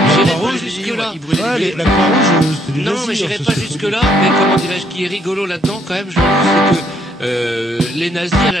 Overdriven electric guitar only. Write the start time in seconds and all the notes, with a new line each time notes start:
Already playing: G2
0.00 D3 G3 B3 D4 G4
1.85 G2 D3 G3 B3 D4
1.89 G4
2.12 G2 D3 G3 B3 D4
2.16 G4
4.02 G2 D3 G3 B3 D4 G4
4.28 G2 D3 G3 B3 D4
4.33 G4
6.18 G2 D3 G3 B3 D4 G4
6.44 G2 D3 G3 B3 D4
6.48 G4
8.33 G2 D3 G3 B3 D4
8.37 G4